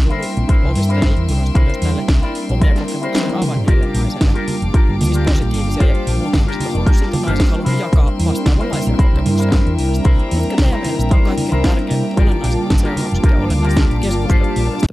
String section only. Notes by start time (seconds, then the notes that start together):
Already playing: A#3 E5 G5 C6
3.68 A#3 F5 G5 D6
7.66 E5 G5 C6
9.79 A#5
12.18 F5 D6
14.30 A5